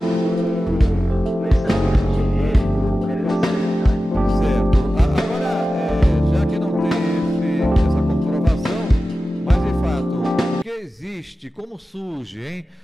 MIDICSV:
0, 0, Header, 1, 4, 480
1, 0, Start_track
1, 0, Tempo, 869565
1, 1405, Time_signature, 4, 2, 24, 8
1, 5862, End_track
2, 0, Start_track
2, 0, Title_t, "Tine electric piano"
2, 0, Program_c, 0, 4
2, 0, Control_c, 0, 64, 127
2, 0, Note_on_c, 0, 53, 88
2, 0, Note_on_c, 0, 57, 68
2, 0, Note_on_c, 0, 60, 74
2, 0, Note_on_c, 0, 64, 74
2, 0, Note_on_c, 0, 67, 92
2, 0, Note_on_c, 0, 69, 91
2, 218, Note_off_c, 0, 69, 0
2, 314, Note_off_c, 0, 53, 0
2, 319, Note_off_c, 0, 57, 0
2, 323, Note_off_c, 0, 60, 0
2, 327, Note_off_c, 0, 64, 0
2, 609, Note_on_c, 0, 72, 69
2, 612, Note_off_c, 0, 67, 0
2, 612, Note_on_c, 0, 67, 62
2, 686, Note_off_c, 0, 72, 0
2, 688, Note_off_c, 0, 67, 0
2, 693, Note_on_c, 0, 76, 60
2, 697, Note_on_c, 0, 69, 60
2, 835, Note_off_c, 0, 76, 0
2, 837, Note_off_c, 0, 69, 0
2, 847, Note_on_c, 0, 72, 62
2, 851, Note_on_c, 0, 67, 59
2, 916, Note_on_c, 0, 54, 92
2, 924, Note_on_c, 0, 57, 94
2, 932, Control_c, 0, 64, 0
2, 932, Note_on_c, 0, 60, 81
2, 940, Note_on_c, 0, 63, 83
2, 949, Note_on_c, 0, 68, 104
2, 1039, Control_c, 0, 64, 127
2, 1071, Note_off_c, 0, 72, 0
2, 1073, Note_off_c, 0, 67, 0
2, 1377, Note_off_c, 0, 54, 0
2, 1382, Note_off_c, 0, 57, 0
2, 1386, Note_off_c, 0, 60, 0
2, 1390, Note_off_c, 0, 63, 0
2, 1394, Note_off_c, 0, 68, 0
2, 1396, Note_on_c, 0, 53, 87
2, 1403, Note_on_c, 0, 57, 77
2, 1412, Control_c, 0, 64, 0
2, 1413, Note_on_c, 0, 59, 54
2, 1420, Note_on_c, 0, 62, 80
2, 1430, Note_on_c, 0, 67, 88
2, 1448, Note_on_c, 0, 60, 79
2, 1455, Note_off_c, 0, 59, 0
2, 1496, Control_c, 0, 64, 127
2, 1763, Note_off_c, 0, 53, 0
2, 1767, Note_off_c, 0, 57, 0
2, 1776, Note_off_c, 0, 62, 0
2, 1780, Note_off_c, 0, 67, 0
2, 1790, Note_off_c, 0, 60, 0
2, 1790, Note_on_c, 0, 53, 81
2, 1800, Note_on_c, 0, 57, 73
2, 1807, Note_on_c, 0, 60, 83
2, 1816, Note_on_c, 0, 62, 80
2, 1825, Note_on_c, 0, 67, 86
2, 2234, Note_off_c, 0, 53, 0
2, 2238, Note_off_c, 0, 57, 0
2, 2242, Note_off_c, 0, 60, 0
2, 2246, Note_off_c, 0, 62, 0
2, 2251, Note_off_c, 0, 67, 0
2, 2269, Note_on_c, 0, 53, 91
2, 2278, Note_on_c, 0, 57, 73
2, 2285, Note_on_c, 0, 58, 61
2, 2294, Note_on_c, 0, 62, 80
2, 2302, Note_on_c, 0, 67, 98
2, 2308, Note_off_c, 0, 58, 0
2, 2321, Note_on_c, 0, 60, 72
2, 2610, Note_off_c, 0, 67, 0
2, 2615, Note_on_c, 0, 72, 58
2, 2617, Note_on_c, 0, 67, 58
2, 2756, Note_off_c, 0, 72, 0
2, 2757, Note_off_c, 0, 67, 0
2, 2767, Note_on_c, 0, 74, 73
2, 2769, Note_on_c, 0, 69, 61
2, 2845, Note_off_c, 0, 74, 0
2, 2846, Note_off_c, 0, 69, 0
2, 2853, Note_on_c, 0, 76, 79
2, 2856, Note_on_c, 0, 69, 61
2, 2995, Note_off_c, 0, 76, 0
2, 2997, Note_off_c, 0, 69, 0
2, 3006, Note_on_c, 0, 79, 82
2, 3008, Note_on_c, 0, 74, 68
2, 3085, Note_off_c, 0, 79, 0
2, 3086, Note_off_c, 0, 74, 0
2, 3092, Note_on_c, 0, 77, 66
2, 3095, Note_on_c, 0, 72, 62
2, 3152, Note_off_c, 0, 53, 0
2, 3156, Note_off_c, 0, 57, 0
2, 3165, Note_off_c, 0, 62, 0
2, 3178, Note_off_c, 0, 60, 0
2, 3235, Note_off_c, 0, 77, 0
2, 3236, Note_off_c, 0, 72, 0
2, 3247, Note_on_c, 0, 74, 70
2, 3251, Note_on_c, 0, 69, 55
2, 3318, Note_on_c, 0, 53, 78
2, 3326, Note_on_c, 0, 57, 73
2, 3333, Control_c, 0, 64, 0
2, 3335, Note_on_c, 0, 60, 77
2, 3342, Note_on_c, 0, 62, 70
2, 3351, Note_on_c, 0, 64, 81
2, 3430, Control_c, 0, 64, 127
2, 3471, Note_off_c, 0, 74, 0
2, 3473, Note_off_c, 0, 69, 0
2, 3684, Note_off_c, 0, 53, 0
2, 3689, Note_off_c, 0, 57, 0
2, 3693, Note_off_c, 0, 60, 0
2, 3697, Note_off_c, 0, 62, 0
2, 3701, Note_off_c, 0, 64, 0
2, 3712, Note_on_c, 0, 53, 76
2, 3720, Note_on_c, 0, 57, 75
2, 3728, Note_on_c, 0, 60, 69
2, 3737, Note_on_c, 0, 62, 72
2, 3745, Note_on_c, 0, 64, 97
2, 4154, Note_off_c, 0, 53, 0
2, 4158, Note_off_c, 0, 57, 0
2, 4162, Note_off_c, 0, 60, 0
2, 4167, Note_off_c, 0, 62, 0
2, 4171, Note_off_c, 0, 64, 0
2, 4189, Note_on_c, 0, 53, 84
2, 4196, Note_on_c, 0, 57, 84
2, 4205, Note_on_c, 0, 60, 86
2, 4214, Note_on_c, 0, 62, 74
2, 4223, Note_on_c, 0, 65, 78
2, 4236, Note_off_c, 0, 65, 0
2, 4259, Note_on_c, 0, 67, 89
2, 5072, Note_off_c, 0, 53, 0
2, 5076, Note_off_c, 0, 57, 0
2, 5080, Note_off_c, 0, 60, 0
2, 5085, Note_off_c, 0, 62, 0
2, 5107, Note_off_c, 0, 67, 0
2, 5234, Note_on_c, 0, 53, 93
2, 5243, Note_on_c, 0, 58, 79
2, 5251, Control_c, 0, 64, 0
2, 5251, Note_on_c, 0, 60, 76
2, 5260, Note_on_c, 0, 62, 75
2, 5268, Note_on_c, 0, 67, 99
2, 5342, Control_c, 0, 64, 127
2, 5602, Note_off_c, 0, 53, 0
2, 5607, Note_off_c, 0, 58, 0
2, 5611, Note_off_c, 0, 60, 0
2, 5615, Note_off_c, 0, 62, 0
2, 5619, Note_off_c, 0, 67, 0
2, 5629, Note_on_c, 0, 53, 72
2, 5637, Note_on_c, 0, 58, 73
2, 5645, Note_on_c, 0, 60, 74
2, 5655, Note_on_c, 0, 62, 71
2, 5663, Note_on_c, 0, 67, 87
2, 5862, Note_off_c, 0, 53, 0
2, 5862, Note_off_c, 0, 58, 0
2, 5862, Note_off_c, 0, 60, 0
2, 5862, Note_off_c, 0, 62, 0
2, 5862, Note_off_c, 0, 67, 0
2, 5862, End_track
3, 0, Start_track
3, 0, Title_t, "Upright bass"
3, 0, Program_c, 1, 32
3, 367, Note_on_c, 1, 28, 90
3, 439, Note_off_c, 1, 28, 0
3, 448, Note_on_c, 1, 29, 89
3, 658, Note_off_c, 1, 29, 0
3, 934, Note_on_c, 1, 30, 109
3, 1353, Note_off_c, 1, 30, 0
3, 1409, Note_on_c, 1, 31, 110
3, 1619, Note_off_c, 1, 31, 0
3, 2287, Note_on_c, 1, 31, 81
3, 2706, Note_off_c, 1, 31, 0
3, 2760, Note_on_c, 1, 38, 88
3, 2836, Note_off_c, 1, 38, 0
3, 3247, Note_on_c, 1, 33, 101
3, 3320, Note_off_c, 1, 33, 0
3, 3329, Note_on_c, 1, 38, 106
3, 3539, Note_off_c, 1, 38, 0
3, 4205, Note_on_c, 1, 36, 82
3, 4279, Note_off_c, 1, 36, 0
3, 4289, Note_on_c, 1, 38, 102
3, 4498, Note_off_c, 1, 38, 0
3, 5249, Note_on_c, 1, 36, 94
3, 5459, Note_off_c, 1, 36, 0
3, 5862, End_track
4, 0, Start_track
4, 0, Title_t, "Drums"
4, 205, Note_on_c, 9, 42, 69
4, 260, Note_off_c, 9, 42, 0
4, 445, Note_on_c, 9, 36, 86
4, 445, Note_on_c, 9, 42, 77
4, 500, Note_off_c, 9, 36, 0
4, 500, Note_off_c, 9, 42, 0
4, 694, Note_on_c, 9, 42, 58
4, 749, Note_off_c, 9, 42, 0
4, 836, Note_on_c, 9, 36, 94
4, 891, Note_off_c, 9, 36, 0
4, 924, Note_on_c, 9, 42, 82
4, 936, Note_on_c, 9, 38, 127
4, 979, Note_off_c, 9, 42, 0
4, 991, Note_off_c, 9, 38, 0
4, 1076, Note_on_c, 9, 36, 101
4, 1131, Note_off_c, 9, 36, 0
4, 1176, Note_on_c, 9, 42, 75
4, 1231, Note_off_c, 9, 42, 0
4, 1405, Note_on_c, 9, 36, 113
4, 1406, Note_on_c, 9, 42, 94
4, 1461, Note_off_c, 9, 36, 0
4, 1461, Note_off_c, 9, 42, 0
4, 1661, Note_on_c, 9, 42, 69
4, 1716, Note_off_c, 9, 42, 0
4, 1814, Note_on_c, 9, 38, 37
4, 1869, Note_off_c, 9, 38, 0
4, 1892, Note_on_c, 9, 42, 87
4, 1893, Note_on_c, 9, 38, 104
4, 1947, Note_off_c, 9, 42, 0
4, 1948, Note_off_c, 9, 38, 0
4, 2125, Note_on_c, 9, 42, 66
4, 2128, Note_on_c, 9, 36, 84
4, 2181, Note_off_c, 9, 42, 0
4, 2183, Note_off_c, 9, 36, 0
4, 2366, Note_on_c, 9, 42, 70
4, 2421, Note_off_c, 9, 42, 0
4, 2612, Note_on_c, 9, 36, 81
4, 2614, Note_on_c, 9, 42, 59
4, 2667, Note_off_c, 9, 36, 0
4, 2669, Note_off_c, 9, 42, 0
4, 2756, Note_on_c, 9, 36, 86
4, 2777, Note_on_c, 9, 42, 36
4, 2812, Note_off_c, 9, 36, 0
4, 2832, Note_off_c, 9, 42, 0
4, 2846, Note_on_c, 9, 42, 76
4, 2858, Note_on_c, 9, 38, 113
4, 2901, Note_off_c, 9, 42, 0
4, 2913, Note_off_c, 9, 38, 0
4, 3099, Note_on_c, 9, 42, 67
4, 3154, Note_off_c, 9, 42, 0
4, 3242, Note_on_c, 9, 42, 35
4, 3297, Note_off_c, 9, 42, 0
4, 3326, Note_on_c, 9, 36, 108
4, 3327, Note_on_c, 9, 42, 83
4, 3381, Note_off_c, 9, 36, 0
4, 3382, Note_off_c, 9, 42, 0
4, 3582, Note_on_c, 9, 42, 68
4, 3637, Note_off_c, 9, 42, 0
4, 3814, Note_on_c, 9, 42, 91
4, 3815, Note_on_c, 9, 38, 101
4, 3869, Note_off_c, 9, 42, 0
4, 3870, Note_off_c, 9, 38, 0
4, 4045, Note_on_c, 9, 42, 74
4, 4100, Note_off_c, 9, 42, 0
4, 4285, Note_on_c, 9, 36, 88
4, 4286, Note_on_c, 9, 42, 79
4, 4340, Note_off_c, 9, 36, 0
4, 4341, Note_off_c, 9, 42, 0
4, 4534, Note_on_c, 9, 42, 57
4, 4589, Note_off_c, 9, 42, 0
4, 4676, Note_on_c, 9, 36, 103
4, 4731, Note_off_c, 9, 36, 0
4, 4765, Note_on_c, 9, 42, 79
4, 4776, Note_on_c, 9, 38, 117
4, 4820, Note_off_c, 9, 42, 0
4, 4832, Note_off_c, 9, 38, 0
4, 4916, Note_on_c, 9, 36, 98
4, 4971, Note_off_c, 9, 36, 0
4, 5019, Note_on_c, 9, 42, 69
4, 5074, Note_off_c, 9, 42, 0
4, 5161, Note_on_c, 9, 42, 33
4, 5216, Note_off_c, 9, 42, 0
4, 5245, Note_on_c, 9, 36, 105
4, 5246, Note_on_c, 9, 42, 94
4, 5300, Note_off_c, 9, 36, 0
4, 5302, Note_off_c, 9, 42, 0
4, 5501, Note_on_c, 9, 42, 77
4, 5556, Note_off_c, 9, 42, 0
4, 5647, Note_on_c, 9, 42, 37
4, 5654, Note_on_c, 9, 38, 38
4, 5702, Note_off_c, 9, 42, 0
4, 5710, Note_off_c, 9, 38, 0
4, 5732, Note_on_c, 9, 42, 89
4, 5733, Note_on_c, 9, 38, 107
4, 5787, Note_off_c, 9, 42, 0
4, 5788, Note_off_c, 9, 38, 0
4, 5862, End_track
0, 0, End_of_file